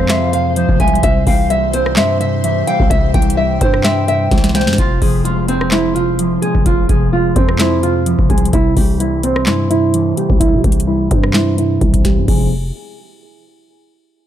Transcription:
Already playing: F2 C3 F3 G#3 C4 F4 C5 F5
0.09 C5 E5, snare, clap, closed hi-hat
0.33 C3 F5, closed hi-hat
0.56 F3 C5, closed hi-hat
0.69 F1, kick
0.80 C2 G#3 E5 G#5, kick, closed hi-hat
0.88 closed hi-hat
0.95 closed hi-hat
1.03 C2 C3 G3 C4 E4 C5 E5, kick, closed hi-hat
1.27 C2 E3 F5 G5, kick, open hi-hat
1.50 G3 E5, closed hi-hat
1.73 C4 C5, closed hi-hat
1.86 cross-stick
1.96 G2 C5 E5, snare, clap, closed hi-hat
2.20 C3 E5, closed hi-hat
2.44 E3 E5, closed hi-hat
2.67 G3 F5 G5, closed hi-hat
2.80 C2, kick
2.90 C2 C3 E5, kick, closed hi-hat
3.14 C2 E3 G5, kick, closed hi-hat, open hi-hat
3.22 closed hi-hat
3.30 closed hi-hat
3.37 G3 E5 G5
3.61 G2 C4 C5, kick, closed hi-hat
3.74 cross-stick
3.84 C5 E5, snare, clap, closed hi-hat
4.08 C3 E5, closed hi-hat
4.31 C2 E3, kick, snare, closed hi-hat
4.38 snare
4.44 snare, closed hi-hat
4.49 snare
4.55 G3 C5 G5, snare, closed hi-hat
4.61 snare
4.67 G2, snare
4.73 snare
4.78 F1 C3 F4, kick, closed hi-hat
5.02 F1 F3 G#4, kick, open hi-hat
5.25 G#3 F4, closed hi-hat
5.48 C4, closed hi-hat
5.61 cross-stick
5.71 E4 C5, snare, clap, closed hi-hat
5.95 C3 F4, closed hi-hat
6.19 F3, closed hi-hat
6.42 G#3 G#4, closed hi-hat
6.55 F1, kick
6.66 F1 C3 F4, kick, closed hi-hat
6.89 F1 F3 G#4, kick, closed hi-hat
7.13 G#3 F4
7.36 F2 C4, kick, closed hi-hat
7.49 cross-stick
7.59 E4 C5, snare, clap, closed hi-hat
7.83 C3 F4, closed hi-hat
8.06 F3, closed hi-hat
8.19 F1, kick
8.30 C2 G#3 G#4, kick, closed hi-hat
8.38 closed hi-hat
8.45 closed hi-hat
8.53 C2 C3 E4, kick, closed hi-hat
8.77 C2 E3 G4, kick, open hi-hat
9.00 G3 E4, closed hi-hat
9.23 C4, closed hi-hat
9.36 cross-stick
9.46 G2 E4 C5, snare, clap, closed hi-hat
9.70 C3 E4, closed hi-hat
9.94 E3, closed hi-hat
10.17 G3 G4, closed hi-hat
10.30 C2, kick
10.40 C3 E4, kick, closed hi-hat
10.53 C3
10.64 C2 E3 G4, kick, closed hi-hat, open hi-hat
10.72 closed hi-hat
10.80 closed hi-hat
10.87 G3 E4
11.11 G2 C4, kick, closed hi-hat
11.23 cross-stick
11.34 E4 C5, snare, clap, closed hi-hat
11.58 C3 E4, closed hi-hat
11.81 C2 E3, kick, closed hi-hat
11.94 kick, closed hi-hat
12.04 G3 G4, kick, snare, closed hi-hat
12.17 G2
12.28 F1 C3 F3 G#3 C4 G#4, kick, crash

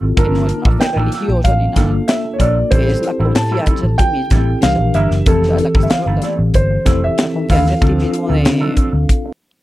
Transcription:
Already playing: C4 E4 F4 G4 A4
0.01 G#1, muted clean electric guitar stroke
0.17 G1 F3 A#3 D4 F4 A4 A#4 A5, kick, closed hi-hat
0.34 snare
0.49 muted clean electric guitar stroke, closed hi-hat
0.65 A1 F3 A#3 D4 A4, kick
0.80 G5, snare, closed hi-hat
0.96 A1 F3 A#3 D4 A4
1.12 F3 A#3 D4 A4, snare, closed hi-hat
1.28 A#1, muted clean electric guitar stroke
1.44 A1 F5, kick, closed hi-hat
1.60 muted clean electric guitar stroke
1.76 G1 F3 A#3 D4 F4 A4, kick, snare, closed hi-hat
1.92 muted clean electric guitar stroke
2.08 E5, muted clean electric guitar stroke, snare, closed hi-hat
2.24 muted clean electric guitar stroke
2.33 C#5
2.39 A#1 F3 A#3 D4 A4 D5, kick, closed hi-hat
2.56 muted clean electric guitar stroke
2.71 A1 G3 C4 E4 G4 A4 C5, kick, closed hi-hat
2.89 snare
3.03 muted clean electric guitar stroke, closed hi-hat
3.19 A1 G3 C4 E4 A4
3.35 A2 A5, snare, closed hi-hat
3.51 G3 C4 E4 A4
3.66 G3 C4 E4 A4, kick, closed hi-hat
3.83 A1, muted clean electric guitar stroke
3.98 G5, kick, closed hi-hat
4.15 muted clean electric guitar stroke
4.30 A1 G3 C4 E4 G4 A4, kick, snare, closed hi-hat
4.47 muted clean electric guitar stroke
4.62 C2 E3 D4 G4 A#4 F5, muted clean electric guitar stroke, snare, closed hi-hat
4.79 A#1, muted clean electric guitar stroke
4.94 G1 G3 D4 E4 A#4 E5, closed hi-hat
5.11 F#1, muted clean electric guitar stroke, snare
5.26 F1 E3 A3 C4 E4 G4 A4, kick, closed hi-hat
5.43 snare
5.58 closed hi-hat
5.74 G1 A3 C4 E4 A4, kick
5.83 E5
5.90 F5, snare, closed hi-hat
6.06 G1 A3 C4 E4 A4
6.22 A3 C4 E4 A4 D5, snare, closed hi-hat
6.38 A1, muted clean electric guitar stroke
6.54 G1 C5, kick, closed hi-hat
6.70 muted clean electric guitar stroke
6.85 F1 A3 C4 E4 G4 A4, kick, snare, closed hi-hat
7.02 E5, muted clean electric guitar stroke
7.17 muted clean electric guitar stroke, snare, closed hi-hat
7.33 muted clean electric guitar stroke
7.49 D#2 A3 C4 E4 A4 F5, kick, open hi-hat
7.65 muted clean electric guitar stroke, snare
7.81 D2 F3 C4 D4 F4 A4, kick, closed hi-hat
7.99 snare
8.13 muted clean electric guitar stroke, closed hi-hat
8.28 D2 F3 C4 D4 A4
8.44 D3, muted clean electric guitar stroke, snare, closed hi-hat
8.60 F3 C4 D4 A4
8.76 F3 C4 D4 A4, kick, closed hi-hat
8.93 D2, muted clean electric guitar stroke
9.09 kick, closed hi-hat
9.25 muted clean electric guitar stroke

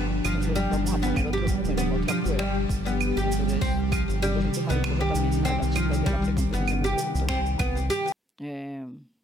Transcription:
Already playing: G1 B2 F3 G3 D4
0.25 G1 F3, claves, shaker
0.42 G4, shaker
0.55 G3, shaker
0.72 G1, shaker
0.87 shaker
1.03 B3, shaker
1.16 G1, kick, claves, shaker
1.33 G4
1.47 kick, shaker
1.64 D1, shaker
1.78 B3, shaker
2.08 F3, claves, shaker
2.25 G1, shaker
2.39 G3, finger snap, shaker
2.69 G1, kick, shaker
2.86 B3, shaker
3.01 claves, shaker
3.17 G1 G4, shaker
3.32 shaker
3.49 shaker
3.61 C2 C3 C4, kick, shaker
3.83 D#3
3.92 F3, kick, claves, shaker
4.09 G1, shaker
4.22 G3, shaker
4.40 D#4
4.54 shaker
4.70 C2 B3, shaker
4.84 finger snap, claves, shaker
5.01 G4
5.14 C2, shaker
5.32 shaker
5.45 C4, shaker
5.62 C2, shaker
5.76 F3, claves, shaker
5.93 shaker
6.06 C2 G3, kick, shaker
6.24 shaker
6.37 kick, shaker
6.53 G1 B3, shaker
6.68 claves, shaker
6.84 G4, shaker
6.99 shaker
7.14 C2, shaker
7.29 C4, finger snap, kick, shaker
7.46 shaker
7.59 C2 B3, kick, claves, shaker
7.77 shaker
7.90 G4, shaker
8.07 shaker

